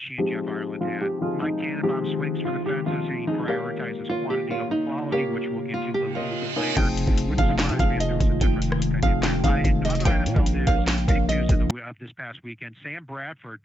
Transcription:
0.18 ambient pad D#3 G#3 F4, grand piano F3 G#3 C4 D#4, nylon-string guitar G4
0.80 grand piano F3 C4 D#4 G#4, nylon-string guitar F4
1.01 nylon-string guitar G4
1.21 grand piano F3 C4 D#4 G#4, nylon-string guitar F4
1.42 nylon-string guitar D#4
1.83 grand piano F3 G#3 C4 D#4, nylon-string guitar G4
2.45 nylon-string guitar F4
2.66 nylon-string guitar G4
2.86 grand piano F3 C4 D#4 F4, nylon-string guitar F4
3.27 grand piano F3 C4 D#4 G#4, nylon-string guitar D#4
3.48 ambient pad C#3 A#3, grand piano A#3 A#4 C#5 F5, nylon-string guitar G4
4.09 grand piano A#3 A#4 C#5 F5, nylon-string guitar F4
4.30 nylon-string guitar G4
4.50 grand piano A#3 A#4 C#5 F5, nylon-string guitar F4
4.71 nylon-string guitar D#4
5.12 grand piano A#3 A#4 C#5 F5, nylon-string guitar G4
5.74 nylon-string guitar F4
5.94 nylon-string guitar G4, reverse cymbal
6.15 grand piano A#3 A#4 C#5 D#5, nylon-string guitar F4
6.56 grand piano A#3 A#4 C#5 G#5, nylon-string guitar D#4
6.76 808-style bass F1, ambient pad D#3 G#3 F4, grand piano F3 C4 D#4 G#4, nylon-string guitar G5, kick, closed hi-hat, crash
6.97 closed hi-hat
7.07 808-style bass F1, kick
7.18 closed hi-hat
7.28 808-style bass C2
7.37 808-style bass F1, grand piano F3 C4 D#4 G#4, nylon-string guitar F5, kick, closed hi-hat
7.48 grand piano F3 C4 D#4 F4
7.59 nylon-string guitar G5, finger snap, snare, closed hi-hat
7.69 808-style bass C3, closed hi-hat
7.79 808-style bass F1, grand piano F3 C4 D#4 G#4, nylon-string guitar F5, kick, closed hi-hat
8.00 nylon-string guitar D#5, closed hi-hat
8.20 808-style bass F1, kick, closed hi-hat
8.41 808-style bass F1, nylon-string guitar G5, kick, closed hi-hat
8.62 closed hi-hat
8.72 cross-stick
8.82 closed hi-hat
9.02 808-style bass F1, grand piano F3 C4 D#4 G#4, nylon-string guitar F5, kick, closed hi-hat
9.23 nylon-string guitar G5, finger snap, snare, closed hi-hat
9.43 808-style bass F1, grand piano F3 C4 D#4 G#4, nylon-string guitar F5, kick, closed hi-hat
9.64 808-style bass F1, kick, closed hi-hat
9.85 nylon-string guitar D#5, closed hi-hat
9.90 closed hi-hat
9.95 closed hi-hat
10.00 closed hi-hat
10.05 808-style bass A#1, ambient pad C#3 A#3 F4, grand piano A#3 A#4 C#5 F5, nylon-string guitar G5, kick, closed hi-hat
10.26 808-style bass A#2, closed hi-hat
10.36 808-style bass A#1, kick
10.46 closed hi-hat
10.66 808-style bass A#1, grand piano A#3 A#4 C#5 F5, nylon-string guitar F5, kick, closed hi-hat
10.77 grand piano A#3 A#4 C#5 F5
10.88 nylon-string guitar G5, finger snap, snare, closed hi-hat
10.98 closed hi-hat
11.07 808-style bass A#1, grand piano A#3 A#4 C#5 F5, nylon-string guitar F5, kick, closed hi-hat
11.29 nylon-string guitar D#5, closed hi-hat
11.49 808-style bass A#1, kick, closed hi-hat

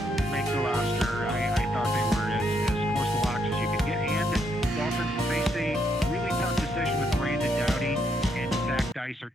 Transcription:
Already playing: fingered electric bass F2, steel-string acoustic guitar F2 C3 D#3 G#3 C4 F4, clean electric guitar G4, soft synth lead G5
0.18 fingered electric bass G#1, steel-string acoustic guitar G#2 D#3 F3 G#3 C4 F4, clean electric guitar F4, kick, open hi-hat
0.46 clean electric guitar G#4, soft synth lead F5, hi-hat pedal, ride
0.72 fingered electric bass G#1, steel-string acoustic guitar F3 G#3 C4 F4, clean electric guitar A#4, open hi-hat
1.00 fingered electric bass G#1, steel-string acoustic guitar G#2 D#3 F3 G#3 C4 F4, clean electric guitar A#4, kick, snare, hi-hat pedal, ride
1.27 fingered electric bass G#1, steel-string acoustic guitar G#3 C4 F4, clean electric guitar C5, open hi-hat
1.32 steel-string acoustic guitar F3
1.55 fingered electric bass G#1, steel-string acoustic guitar F3 G#3 C4 F4, clean electric guitar A#4, soft synth lead G#5, kick, hi-hat pedal, ride
1.82 fingered electric bass G#1, steel-string acoustic guitar F3 G#3 C4 F4, clean electric guitar C5, open hi-hat
2.11 fingered electric bass G#1, steel-string acoustic guitar G#2 D#3 F3 G#3 C4 F4, clean electric guitar A#4, soft synth lead G#5, kick, snare, hi-hat pedal, ride
2.39 fingered electric bass G1, clean electric guitar G#4, soft synth lead A#5, open hi-hat
2.66 fingered electric bass G#1, steel-string acoustic guitar G#2 D#3 F3 G#3 C4 F4, clean electric guitar G#4, soft synth lead G#5, kick, hi-hat pedal, ride
2.94 fingered electric bass G#1, steel-string acoustic guitar F3 G#3 C4 F4, clean electric guitar A#4, open hi-hat
3.23 fingered electric bass G#1, steel-string acoustic guitar G#2 D#3 F3 G#3 C4 F4, clean electric guitar A#4, kick, snare, hi-hat pedal, ride
3.51 fingered electric bass G#1, steel-string acoustic guitar F3 G#3 C4 F4, clean electric guitar C5, open hi-hat
3.78 fingered electric bass G#1, steel-string acoustic guitar F3 G#3 C4 F4, clean electric guitar A#4, soft synth lead F5, kick, hi-hat pedal, ride
4.06 fingered electric bass G#1, steel-string acoustic guitar F3 G#3 C4 F4, clean electric guitar C5, open hi-hat
4.34 fingered electric bass G#1, steel-string acoustic guitar G#2 D#3 F3 G#3 C4 F4, clean electric guitar G#4, kick, snare, hi-hat pedal, ride
4.61 fingered electric bass A#1, steel-string acoustic guitar A#2 D3 F3 A#3 C4 F4, clean electric guitar F4, kick, crash
4.91 clean electric guitar F4, hi-hat pedal, ride
5.17 fingered electric bass A#1, steel-string acoustic guitar F3 A#3 C4 F4, clean electric guitar A#4, soft synth lead D5, open hi-hat
5.44 fingered electric bass A#1, steel-string acoustic guitar A#2 D3 F3 A#3 C4 F4, clean electric guitar A#4, kick, snare, ride
5.72 fingered electric bass A#1, steel-string acoustic guitar F3 A#3 C4 F4, clean electric guitar C5, soft synth lead D5, open hi-hat
6.00 fingered electric bass A#1, steel-string acoustic guitar F3 A#3 C4 F4, clean electric guitar A#4, soft synth lead F5, kick, hi-hat pedal, ride
6.29 fingered electric bass A#1, steel-string acoustic guitar F3 A#3 C4 F4, clean electric guitar C5, open hi-hat
6.56 fingered electric bass A#1, steel-string acoustic guitar A#2 D3 F3 A#3 C4 F4, clean electric guitar A#4, soft synth lead F5, kick, snare, hi-hat pedal, ride
6.84 fingered electric bass G#1, clean electric guitar G4, open hi-hat
7.11 fingered electric bass A#1, steel-string acoustic guitar A#2 D3 F3 A#3 C4 F4, clean electric guitar F4, soft synth lead D5, kick, hi-hat pedal, ride
7.40 fingered electric bass A#1, steel-string acoustic guitar F3 A#3 C4 F4, clean electric guitar A#4, open hi-hat
7.66 fingered electric bass A#1, steel-string acoustic guitar A#2 D3 F3 A#3 C4 F4, clean electric guitar A#4, kick, snare, hi-hat pedal, ride
7.94 fingered electric bass A#1, steel-string acoustic guitar F3 A#3 C4 F4, clean electric guitar C5, open hi-hat
8.22 fingered electric bass A#1, steel-string acoustic guitar F3 A#3 C4 F4, clean electric guitar A#4, kick, snare
8.50 fingered electric bass A#1, steel-string acoustic guitar F3 A#3 C4 F4, clean electric guitar C5, snare
8.79 fingered electric bass A#1, steel-string acoustic guitar A#2 D3 F3 A#3 C4 F4, clean electric guitar A#4, kick, snare

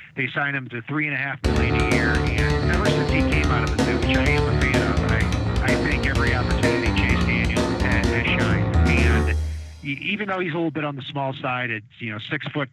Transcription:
1.44 picked electric bass D2, kick, crash
1.56 kick
1.68 picked electric bass D2
1.80 kick
1.91 picked electric bass D2, snare, crash
2.15 kick
2.27 kick
2.38 picked electric bass D3, kick, crash
2.50 kick
2.62 picked electric bass D2
2.74 kick
2.85 picked electric bass D3, snare, crash
3.09 picked electric bass C3, kick
3.20 kick
3.32 picked electric bass D2, kick, crash
3.44 kick
3.67 kick
3.78 picked electric bass D2, snare, crash
4.03 picked electric bass C3, kick
4.14 kick
4.26 picked electric bass D3, kick, crash
4.38 kick
4.50 picked electric bass D2
4.62 kick
4.73 picked electric bass D2, snare, crash
4.97 picked electric bass A1, kick
5.09 kick
5.20 picked electric bass A#1, kick, crash
5.32 kick
5.45 picked electric bass A#1
5.56 kick
5.68 picked electric bass A#1, snare, crash
5.92 kick
6.03 kick
6.15 picked electric bass A#2, kick, crash
6.27 kick
6.40 picked electric bass A#1
6.51 kick
6.63 picked electric bass A#2, snare, crash
6.86 picked electric bass G2, kick
6.98 kick
7.09 picked electric bass A#1, kick, crash
7.21 kick
7.45 kick
7.56 picked electric bass A#1, snare, crash
7.80 picked electric bass G2, kick
7.92 kick
8.03 picked electric bass A#2, kick, snare
8.26 picked electric bass A#1, mid tom
8.40 snare
8.49 picked electric bass A#1, mid tom
8.73 picked electric bass E2, floor tom
8.86 snare
8.96 picked electric bass D2, snare, floor tom, open hi-hat

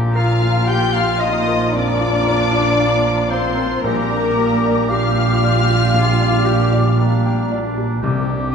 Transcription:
Already playing: grand piano A#1 F4, double bass section A#1, cello section A#2, french horn section F3 F4, oboe G4, flute section A#5
0.15 viola section F4, oboe F4, grand piano A#4, violin section F5 F6, clarinet F5
0.42 grand piano F4
0.67 viola section G4, grand piano F5, violin section G5 G6, clarinet G5, flute section C6
0.93 viola section F4, clarinet F5, violin section F5 F6, grand piano A#5
1.19 viola section D#4, clarinet D#5, violin section D#5 D#6, grand piano F5
1.48 grand piano A#4
1.72 grand piano F2, viola section D4, oboe F4, clarinet D5, violin section D5 D6, flute section A#5
2.00 grand piano F4
2.27 grand piano A#4
2.53 grand piano F4
2.80 grand piano F5
3.05 grand piano A#5
3.30 viola section C4, clarinet C5, violin section C5 C6, grand piano F5
3.57 grand piano A#4
3.82 double bass section A#1, grand piano A#1, cello section A#2, french horn section G3 D4, viola section A#3, oboe G4, clarinet A#4, violin section A#4 A#5, flute section D6
4.10 grand piano D4
4.37 oboe G4, grand piano G4
4.65 grand piano D5
4.89 viola section F4, grand piano G4, clarinet F5, violin section F5 F6
5.17 grand piano G5
5.44 grand piano D5
5.69 grand piano G4
5.94 grand piano A#1, oboe F4, flute section D6
6.20 grand piano D4
6.45 oboe G4, grand piano G4
6.73 grand piano D5
6.97 oboe D4, grand piano G4, flute section A#5
7.26 grand piano G5
7.52 grand piano D5
7.78 grand piano G4
8.02 double bass section C2, grand piano C2, cello section C3, timpani C3, french horn section G3 C4, oboe G4, flute section D6
8.29 grand piano D4

